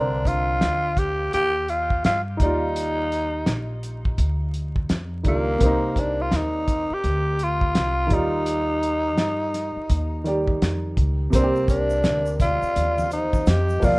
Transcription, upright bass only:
0.00 0.58 C2 medium
0.62 1.30 D2 medium
1.34 2.01 D#2 medium
2.05 2.38 G2 medium
2.40 3.43 D#2 medium
3.47 4.15 A#1 medium
4.18 4.86 D2 medium
4.90 5.24 F2 medium
5.25 5.59 C#2 medium
5.61 6.29 C2 medium
6.32 6.87 D#2 medium
6.90 muted upright bass stroke soft
7.04 7.72 D2 medium
7.75 8.09 C2 medium
8.11 9.18 D#2 medium
9.18 9.73 G2 medium
9.76 muted upright bass stroke soft
9.90 10.58 D#2 medium
10.62 10.95 F2 medium
10.97 11.31 C#2 medium
11.33 12.01 C2 medium
12.05 12.59 D2 medium
12.62 muted upright bass stroke soft
12.76 13.44 D#2 medium
13.47 13.81 F2 loud
13.83 13.98 D#2 medium

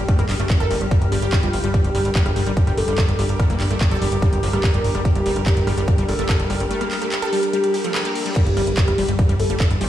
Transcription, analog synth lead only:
0.60 0.82 A#4 loud
0.91 1.13 A#4 loud
1.22 1.37 G4 medium
1.43 1.64 F4 loud
1.74 2.03 G4 loud
2.15 2.37 G4 medium
2.78 2.99 A4 loud
3.91 4.13 G4 medium
4.22 4.44 G4 loud
4.53 4.68 G4 medium
4.74 4.95 A#4 loud
5.05 5.34 G4 loud
5.46 5.68 G4 loud
6.09 6.30 A4 loud
7.22 7.44 G4 loud
7.53 7.75 G4 loud
7.84 7.99 A4 medium
8.05 8.26 A#4 loud
8.36 8.65 G4 loud
8.77 8.99 G4 loud
9.40 9.61 A4 loud

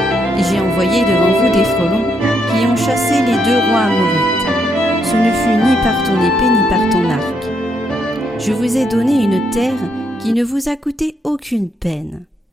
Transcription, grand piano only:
0.00 0.51 C2 loud
0.11 0.33 G3 medium
0.25 0.47 C4 medium
0.39 0.61 G2 medium
0.53 1.08 C2 medium
0.68 0.90 G3 medium
0.82 1.04 C4 medium
0.95 1.18 G2 medium
1.09 1.63 C2 medium
1.23 1.45 G3 medium
1.37 1.59 C4 medium
1.51 1.73 G2 medium
1.65 2.19 C2 medium
1.78 2.01 G3 medium
1.92 2.14 C4 medium
2.06 2.20 G2 medium
2.20 2.75 A2 loud
2.34 2.57 A3 medium
2.48 2.71 C4 medium
2.63 2.85 F3 medium
2.77 3.32 A2 medium
2.90 3.13 A3 medium
3.05 3.27 C4 medium
3.18 3.33 F3 medium
3.32 3.89 G2 loud
3.47 3.70 B3 medium
3.61 3.84 E4 medium
3.76 3.98 G3 medium
3.90 4.45 G2 medium
4.04 4.27 B3 medium
4.19 4.41 E4 medium
4.33 4.47 G3 medium
4.47 5.02 F2 loud
4.61 4.84 A3 medium
4.75 4.98 D4 medium
4.90 5.13 F3 medium
5.04 5.59 F2 medium
5.18 5.41 A3 medium
5.33 5.55 D4 medium
5.47 5.61 F3 medium
5.62 6.17 E2 loud
5.76 5.98 G3 medium
5.90 6.13 G4 medium
6.05 6.27 E3 medium
6.18 6.74 E2 medium
6.32 6.55 G3 medium
6.47 6.70 G4 medium
6.61 6.75 E3 medium
6.75 7.31 F2 medium
6.89 7.12 A3 medium
7.03 7.26 F4 medium
7.18 7.41 C3 medium
7.33 7.88 F2 medium
7.46 7.69 A3 medium
7.61 7.84 F4 medium
7.75 7.89 C3 medium
7.90 8.47 D2 medium
8.04 8.28 A3 medium
8.19 8.42 F4 medium
8.34 8.57 A2 medium
8.48 9.06 D2 medium
8.62 8.86 A3 medium
8.78 9.02 F4 medium
8.93 9.08 A2 soft
9.08 9.66 G2 medium
9.23 9.47 C4 soft
9.38 9.62 E4 soft
9.53 9.77 G3 soft
9.68 10.26 G2 medium
9.83 10.07 C4 soft
9.97 10.22 E4 medium
10.13 10.28 G3 soft
10.28 10.34 G2 medium

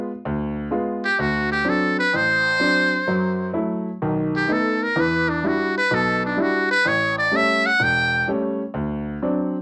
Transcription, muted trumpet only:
1.05 1.22 G4 medium
1.20 1.51 F#4 medium
1.52 1.71 G4 medium
1.70 1.99 A4 medium
1.99 2.18 B4 medium
2.16 3.56 C5 medium
4.36 4.54 G4 medium
4.53 4.85 A4 medium
4.83 5.02 A#4 medium
5.01 5.31 B4 medium
5.30 5.49 D4 medium
5.48 5.77 F#4 medium
5.78 5.96 B4 medium
5.94 6.24 A4 medium
6.25 6.43 D4 medium
6.41 6.70 F#4 medium
6.71 6.89 B4 medium
6.88 7.18 C#5 medium
7.18 7.38 D5 medium
7.36 7.68 E5 medium
7.66 7.85 F#5 medium
7.83 8.29 G5 loud

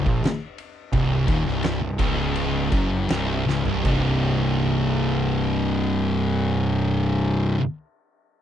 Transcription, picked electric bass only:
0.06 0.22 A#1 medium
0.22 muted picked electric bass stroke soft
0.93 1.25 C1 loud
1.28 1.44 D#1 loud
1.47 1.79 C1 loud
1.82 1.98 C1 medium
1.99 2.68 C#1 loud
2.72 3.07 F#1 loud
3.09 3.44 C1 medium
3.47 3.65 C#1 loud
3.66 3.83 C1 loud
3.85 7.54 C1 loud

